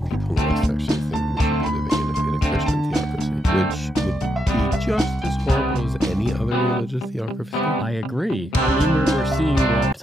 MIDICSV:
0, 0, Header, 1, 5, 480
1, 0, Start_track
1, 0, Tempo, 510638
1, 358, Time_signature, 4, 2, 24, 8
1, 9330, End_track
2, 0, Start_track
2, 0, Title_t, "Upright piano"
2, 0, Program_c, 0, 0
2, 1066, Note_on_c, 0, 81, 78
2, 1274, Note_off_c, 0, 81, 0
2, 1288, Note_on_c, 0, 81, 83
2, 1534, Note_on_c, 0, 83, 80
2, 1550, Note_off_c, 0, 81, 0
2, 1781, Note_on_c, 0, 84, 96
2, 1793, Note_off_c, 0, 83, 0
2, 1997, Note_off_c, 0, 84, 0
2, 2011, Note_on_c, 0, 84, 90
2, 2502, Note_on_c, 0, 81, 81
2, 2520, Note_off_c, 0, 84, 0
2, 2751, Note_on_c, 0, 78, 83
2, 2758, Note_off_c, 0, 81, 0
2, 3725, Note_on_c, 0, 74, 74
2, 3744, Note_off_c, 0, 78, 0
2, 3966, Note_on_c, 0, 78, 71
2, 3969, Note_off_c, 0, 74, 0
2, 4086, Note_off_c, 0, 78, 0
2, 4097, Note_on_c, 0, 76, 72
2, 4212, Note_off_c, 0, 76, 0
2, 4219, Note_on_c, 0, 74, 77
2, 4447, Note_on_c, 0, 76, 77
2, 4456, Note_off_c, 0, 74, 0
2, 4677, Note_on_c, 0, 78, 85
2, 4691, Note_off_c, 0, 76, 0
2, 4902, Note_off_c, 0, 78, 0
2, 4903, Note_on_c, 0, 79, 73
2, 7516, Note_off_c, 0, 79, 0
2, 8475, Note_on_c, 0, 71, 55
2, 8507, Note_off_c, 0, 71, 0
2, 8527, Note_on_c, 0, 72, 80
2, 8627, Note_on_c, 0, 74, 69
2, 8636, Note_off_c, 0, 72, 0
2, 8745, Note_off_c, 0, 74, 0
2, 8757, Note_on_c, 0, 76, 75
2, 8991, Note_off_c, 0, 76, 0
2, 8991, Note_on_c, 0, 74, 87
2, 9228, Note_off_c, 0, 74, 0
2, 9330, End_track
3, 0, Start_track
3, 0, Title_t, "Clean electric guitar"
3, 0, Program_c, 1, 27
3, 101, Note_on_c, 1, 55, 59
3, 108, Note_on_c, 1, 59, 65
3, 325, Note_off_c, 1, 55, 0
3, 329, Note_off_c, 1, 59, 0
3, 343, Note_on_c, 1, 50, 70
3, 353, Note_on_c, 1, 57, 80
3, 353, Note_on_c, 1, 60, 84
3, 570, Note_off_c, 1, 50, 0
3, 575, Note_off_c, 1, 57, 0
3, 581, Note_off_c, 1, 60, 0
3, 581, Note_on_c, 1, 50, 61
3, 586, Note_on_c, 1, 57, 68
3, 805, Note_off_c, 1, 50, 0
3, 808, Note_off_c, 1, 57, 0
3, 829, Note_on_c, 1, 50, 57
3, 831, Note_on_c, 1, 57, 73
3, 1049, Note_off_c, 1, 50, 0
3, 1050, Note_off_c, 1, 57, 0
3, 1062, Note_on_c, 1, 50, 58
3, 1062, Note_on_c, 1, 57, 66
3, 1286, Note_off_c, 1, 50, 0
3, 1286, Note_off_c, 1, 57, 0
3, 1301, Note_on_c, 1, 50, 75
3, 1309, Note_on_c, 1, 57, 79
3, 1315, Note_on_c, 1, 60, 88
3, 1535, Note_off_c, 1, 50, 0
3, 1539, Note_off_c, 1, 57, 0
3, 1542, Note_off_c, 1, 60, 0
3, 1563, Note_on_c, 1, 57, 61
3, 1566, Note_on_c, 1, 50, 60
3, 1776, Note_off_c, 1, 57, 0
3, 1778, Note_off_c, 1, 50, 0
3, 1800, Note_on_c, 1, 50, 62
3, 1800, Note_on_c, 1, 57, 72
3, 2015, Note_off_c, 1, 50, 0
3, 2015, Note_off_c, 1, 57, 0
3, 2040, Note_on_c, 1, 50, 63
3, 2044, Note_on_c, 1, 57, 66
3, 2255, Note_off_c, 1, 50, 0
3, 2257, Note_off_c, 1, 57, 0
3, 2268, Note_on_c, 1, 50, 73
3, 2278, Note_on_c, 1, 57, 79
3, 2278, Note_on_c, 1, 60, 86
3, 2499, Note_off_c, 1, 50, 0
3, 2504, Note_off_c, 1, 57, 0
3, 2504, Note_off_c, 1, 60, 0
3, 2523, Note_on_c, 1, 50, 60
3, 2525, Note_on_c, 1, 57, 67
3, 2737, Note_off_c, 1, 50, 0
3, 2738, Note_off_c, 1, 57, 0
3, 2756, Note_on_c, 1, 50, 56
3, 2767, Note_on_c, 1, 57, 65
3, 2973, Note_off_c, 1, 50, 0
3, 2979, Note_off_c, 1, 57, 0
3, 2994, Note_on_c, 1, 50, 60
3, 2995, Note_on_c, 1, 57, 59
3, 3212, Note_off_c, 1, 50, 0
3, 3213, Note_off_c, 1, 57, 0
3, 3237, Note_on_c, 1, 50, 72
3, 3243, Note_on_c, 1, 57, 74
3, 3254, Note_on_c, 1, 60, 82
3, 3464, Note_off_c, 1, 50, 0
3, 3466, Note_off_c, 1, 57, 0
3, 3472, Note_off_c, 1, 60, 0
3, 3478, Note_on_c, 1, 50, 63
3, 3481, Note_on_c, 1, 57, 67
3, 3695, Note_off_c, 1, 50, 0
3, 3696, Note_off_c, 1, 57, 0
3, 3717, Note_on_c, 1, 50, 65
3, 3720, Note_on_c, 1, 57, 72
3, 3934, Note_off_c, 1, 50, 0
3, 3936, Note_off_c, 1, 57, 0
3, 3958, Note_on_c, 1, 50, 63
3, 3963, Note_on_c, 1, 57, 67
3, 4175, Note_off_c, 1, 50, 0
3, 4177, Note_off_c, 1, 57, 0
3, 4197, Note_on_c, 1, 48, 81
3, 4205, Note_on_c, 1, 55, 87
3, 4210, Note_on_c, 1, 59, 81
3, 4417, Note_off_c, 1, 48, 0
3, 4419, Note_off_c, 1, 55, 0
3, 4428, Note_on_c, 1, 48, 72
3, 4430, Note_off_c, 1, 59, 0
3, 4430, Note_on_c, 1, 55, 79
3, 4650, Note_off_c, 1, 48, 0
3, 4651, Note_off_c, 1, 55, 0
3, 4681, Note_on_c, 1, 48, 68
3, 4683, Note_on_c, 1, 55, 71
3, 4897, Note_off_c, 1, 48, 0
3, 4897, Note_off_c, 1, 55, 0
3, 4921, Note_on_c, 1, 48, 59
3, 4927, Note_on_c, 1, 55, 65
3, 5137, Note_off_c, 1, 48, 0
3, 5138, Note_off_c, 1, 55, 0
3, 5148, Note_on_c, 1, 48, 72
3, 5149, Note_on_c, 1, 55, 71
3, 5158, Note_on_c, 1, 59, 89
3, 5380, Note_off_c, 1, 48, 0
3, 5381, Note_off_c, 1, 55, 0
3, 5385, Note_off_c, 1, 59, 0
3, 5409, Note_on_c, 1, 48, 63
3, 5417, Note_on_c, 1, 55, 70
3, 5621, Note_off_c, 1, 48, 0
3, 5625, Note_off_c, 1, 55, 0
3, 5647, Note_on_c, 1, 48, 58
3, 5649, Note_on_c, 1, 55, 72
3, 5860, Note_off_c, 1, 48, 0
3, 5861, Note_off_c, 1, 55, 0
3, 5885, Note_on_c, 1, 55, 67
3, 5888, Note_on_c, 1, 48, 64
3, 6099, Note_off_c, 1, 55, 0
3, 6101, Note_off_c, 1, 48, 0
3, 6123, Note_on_c, 1, 48, 70
3, 6125, Note_on_c, 1, 55, 80
3, 6132, Note_on_c, 1, 59, 88
3, 6348, Note_off_c, 1, 48, 0
3, 6349, Note_off_c, 1, 55, 0
3, 6353, Note_off_c, 1, 59, 0
3, 6361, Note_on_c, 1, 55, 65
3, 6366, Note_on_c, 1, 48, 62
3, 6578, Note_off_c, 1, 55, 0
3, 6580, Note_off_c, 1, 48, 0
3, 6591, Note_on_c, 1, 48, 61
3, 6596, Note_on_c, 1, 55, 70
3, 6813, Note_off_c, 1, 48, 0
3, 6815, Note_off_c, 1, 55, 0
3, 6845, Note_on_c, 1, 48, 63
3, 6845, Note_on_c, 1, 55, 68
3, 7059, Note_off_c, 1, 48, 0
3, 7059, Note_off_c, 1, 55, 0
3, 7077, Note_on_c, 1, 48, 65
3, 7088, Note_on_c, 1, 59, 83
3, 7090, Note_on_c, 1, 55, 79
3, 7305, Note_off_c, 1, 48, 0
3, 7311, Note_off_c, 1, 55, 0
3, 7311, Note_off_c, 1, 59, 0
3, 7316, Note_on_c, 1, 48, 67
3, 7327, Note_on_c, 1, 55, 63
3, 7535, Note_off_c, 1, 48, 0
3, 7537, Note_off_c, 1, 55, 0
3, 7548, Note_on_c, 1, 55, 66
3, 7549, Note_on_c, 1, 48, 57
3, 7771, Note_off_c, 1, 55, 0
3, 7772, Note_off_c, 1, 48, 0
3, 7801, Note_on_c, 1, 48, 55
3, 7803, Note_on_c, 1, 55, 68
3, 8006, Note_off_c, 1, 48, 0
3, 8017, Note_on_c, 1, 48, 67
3, 8018, Note_off_c, 1, 55, 0
3, 8034, Note_on_c, 1, 55, 71
3, 8040, Note_on_c, 1, 60, 85
3, 8050, Note_on_c, 1, 62, 86
3, 8969, Note_off_c, 1, 48, 0
3, 8980, Note_on_c, 1, 48, 74
3, 8982, Note_off_c, 1, 55, 0
3, 8985, Note_off_c, 1, 60, 0
3, 8994, Note_on_c, 1, 55, 74
3, 8997, Note_on_c, 1, 60, 73
3, 8998, Note_off_c, 1, 62, 0
3, 9001, Note_on_c, 1, 62, 81
3, 9330, Note_off_c, 1, 48, 0
3, 9330, Note_off_c, 1, 55, 0
3, 9330, Note_off_c, 1, 60, 0
3, 9330, Note_off_c, 1, 62, 0
3, 9330, End_track
4, 0, Start_track
4, 0, Title_t, "Picked electric bass"
4, 0, Program_c, 2, 34
4, 116, Note_on_c, 2, 31, 71
4, 304, Note_off_c, 2, 31, 0
4, 355, Note_on_c, 2, 38, 81
4, 544, Note_off_c, 2, 38, 0
4, 595, Note_on_c, 2, 38, 72
4, 784, Note_off_c, 2, 38, 0
4, 828, Note_on_c, 2, 38, 77
4, 1019, Note_off_c, 2, 38, 0
4, 1067, Note_on_c, 2, 38, 76
4, 1258, Note_off_c, 2, 38, 0
4, 1318, Note_on_c, 2, 38, 74
4, 1506, Note_off_c, 2, 38, 0
4, 1562, Note_on_c, 2, 38, 70
4, 1748, Note_off_c, 2, 38, 0
4, 1808, Note_on_c, 2, 38, 66
4, 1991, Note_off_c, 2, 38, 0
4, 2039, Note_on_c, 2, 38, 74
4, 2226, Note_off_c, 2, 38, 0
4, 2277, Note_on_c, 2, 38, 83
4, 2465, Note_off_c, 2, 38, 0
4, 2523, Note_on_c, 2, 50, 77
4, 2709, Note_off_c, 2, 50, 0
4, 2757, Note_on_c, 2, 38, 80
4, 2945, Note_off_c, 2, 38, 0
4, 2992, Note_on_c, 2, 38, 79
4, 3182, Note_off_c, 2, 38, 0
4, 3241, Note_on_c, 2, 42, 82
4, 3428, Note_off_c, 2, 42, 0
4, 3462, Note_on_c, 2, 38, 76
4, 3656, Note_off_c, 2, 38, 0
4, 3718, Note_on_c, 2, 36, 75
4, 3906, Note_off_c, 2, 36, 0
4, 3963, Note_on_c, 2, 35, 72
4, 4149, Note_off_c, 2, 35, 0
4, 4199, Note_on_c, 2, 36, 88
4, 4387, Note_off_c, 2, 36, 0
4, 4440, Note_on_c, 2, 36, 79
4, 4628, Note_off_c, 2, 36, 0
4, 4680, Note_on_c, 2, 36, 80
4, 4868, Note_off_c, 2, 36, 0
4, 4923, Note_on_c, 2, 36, 75
4, 5110, Note_off_c, 2, 36, 0
4, 5166, Note_on_c, 2, 36, 86
4, 5352, Note_off_c, 2, 36, 0
4, 5396, Note_on_c, 2, 36, 77
4, 5586, Note_off_c, 2, 36, 0
4, 5643, Note_on_c, 2, 36, 75
4, 5830, Note_off_c, 2, 36, 0
4, 5881, Note_on_c, 2, 36, 74
4, 6069, Note_off_c, 2, 36, 0
4, 8041, Note_on_c, 2, 36, 82
4, 8469, Note_off_c, 2, 36, 0
4, 8518, Note_on_c, 2, 36, 79
4, 8734, Note_off_c, 2, 36, 0
4, 8758, Note_on_c, 2, 36, 79
4, 8973, Note_off_c, 2, 36, 0
4, 9001, Note_on_c, 2, 36, 82
4, 9214, Note_off_c, 2, 36, 0
4, 9243, Note_on_c, 2, 36, 81
4, 9330, Note_off_c, 2, 36, 0
4, 9330, End_track
5, 0, Start_track
5, 0, Title_t, "Drums"
5, 352, Note_on_c, 9, 36, 94
5, 356, Note_on_c, 9, 42, 68
5, 446, Note_off_c, 9, 36, 0
5, 450, Note_off_c, 9, 42, 0
5, 475, Note_on_c, 9, 36, 75
5, 569, Note_off_c, 9, 36, 0
5, 596, Note_on_c, 9, 36, 78
5, 601, Note_on_c, 9, 42, 54
5, 690, Note_off_c, 9, 36, 0
5, 695, Note_off_c, 9, 42, 0
5, 836, Note_on_c, 9, 42, 71
5, 847, Note_on_c, 9, 38, 99
5, 930, Note_off_c, 9, 42, 0
5, 941, Note_off_c, 9, 38, 0
5, 1086, Note_on_c, 9, 42, 50
5, 1180, Note_off_c, 9, 42, 0
5, 1317, Note_on_c, 9, 36, 91
5, 1318, Note_on_c, 9, 42, 69
5, 1411, Note_off_c, 9, 36, 0
5, 1412, Note_off_c, 9, 42, 0
5, 1561, Note_on_c, 9, 42, 49
5, 1655, Note_off_c, 9, 42, 0
5, 1794, Note_on_c, 9, 42, 69
5, 1804, Note_on_c, 9, 38, 93
5, 1888, Note_off_c, 9, 42, 0
5, 1898, Note_off_c, 9, 38, 0
5, 2027, Note_on_c, 9, 42, 58
5, 2121, Note_off_c, 9, 42, 0
5, 2275, Note_on_c, 9, 42, 75
5, 2277, Note_on_c, 9, 36, 102
5, 2369, Note_off_c, 9, 42, 0
5, 2371, Note_off_c, 9, 36, 0
5, 2398, Note_on_c, 9, 36, 74
5, 2492, Note_off_c, 9, 36, 0
5, 2520, Note_on_c, 9, 36, 68
5, 2521, Note_on_c, 9, 42, 61
5, 2614, Note_off_c, 9, 36, 0
5, 2615, Note_off_c, 9, 42, 0
5, 2769, Note_on_c, 9, 42, 79
5, 2779, Note_on_c, 9, 38, 98
5, 2863, Note_off_c, 9, 42, 0
5, 2873, Note_off_c, 9, 38, 0
5, 3012, Note_on_c, 9, 42, 62
5, 3106, Note_off_c, 9, 42, 0
5, 3240, Note_on_c, 9, 42, 70
5, 3242, Note_on_c, 9, 36, 94
5, 3334, Note_off_c, 9, 42, 0
5, 3336, Note_off_c, 9, 36, 0
5, 3484, Note_on_c, 9, 42, 54
5, 3578, Note_off_c, 9, 42, 0
5, 3718, Note_on_c, 9, 42, 72
5, 3729, Note_on_c, 9, 38, 96
5, 3812, Note_off_c, 9, 42, 0
5, 3823, Note_off_c, 9, 38, 0
5, 3953, Note_on_c, 9, 42, 57
5, 4047, Note_off_c, 9, 42, 0
5, 4198, Note_on_c, 9, 42, 76
5, 4200, Note_on_c, 9, 36, 99
5, 4292, Note_off_c, 9, 42, 0
5, 4294, Note_off_c, 9, 36, 0
5, 4319, Note_on_c, 9, 36, 79
5, 4413, Note_off_c, 9, 36, 0
5, 4434, Note_on_c, 9, 42, 54
5, 4439, Note_on_c, 9, 36, 71
5, 4528, Note_off_c, 9, 42, 0
5, 4533, Note_off_c, 9, 36, 0
5, 4689, Note_on_c, 9, 42, 74
5, 4699, Note_on_c, 9, 38, 98
5, 4783, Note_off_c, 9, 42, 0
5, 4793, Note_off_c, 9, 38, 0
5, 4931, Note_on_c, 9, 42, 51
5, 5025, Note_off_c, 9, 42, 0
5, 5058, Note_on_c, 9, 38, 29
5, 5152, Note_off_c, 9, 38, 0
5, 5166, Note_on_c, 9, 42, 66
5, 5167, Note_on_c, 9, 36, 98
5, 5260, Note_off_c, 9, 42, 0
5, 5261, Note_off_c, 9, 36, 0
5, 5410, Note_on_c, 9, 42, 50
5, 5504, Note_off_c, 9, 42, 0
5, 5652, Note_on_c, 9, 42, 72
5, 5662, Note_on_c, 9, 38, 101
5, 5746, Note_off_c, 9, 42, 0
5, 5756, Note_off_c, 9, 38, 0
5, 5896, Note_on_c, 9, 42, 54
5, 5990, Note_off_c, 9, 42, 0
5, 8033, Note_on_c, 9, 49, 104
5, 8039, Note_on_c, 9, 36, 96
5, 8127, Note_off_c, 9, 49, 0
5, 8133, Note_off_c, 9, 36, 0
5, 8161, Note_on_c, 9, 36, 75
5, 8255, Note_off_c, 9, 36, 0
5, 8275, Note_on_c, 9, 42, 62
5, 8278, Note_on_c, 9, 36, 76
5, 8369, Note_off_c, 9, 42, 0
5, 8372, Note_off_c, 9, 36, 0
5, 8521, Note_on_c, 9, 42, 80
5, 8531, Note_on_c, 9, 38, 97
5, 8615, Note_off_c, 9, 42, 0
5, 8625, Note_off_c, 9, 38, 0
5, 8772, Note_on_c, 9, 42, 60
5, 8866, Note_off_c, 9, 42, 0
5, 8999, Note_on_c, 9, 36, 86
5, 8999, Note_on_c, 9, 42, 84
5, 9093, Note_off_c, 9, 36, 0
5, 9093, Note_off_c, 9, 42, 0
5, 9233, Note_on_c, 9, 42, 60
5, 9327, Note_off_c, 9, 42, 0
5, 9330, End_track
0, 0, End_of_file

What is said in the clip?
people in the West actually think we should be living in a, in a Christian theocracy, which would be just as horrible as any other religious theocracy. I agree. I mean, we're, we're seeing what's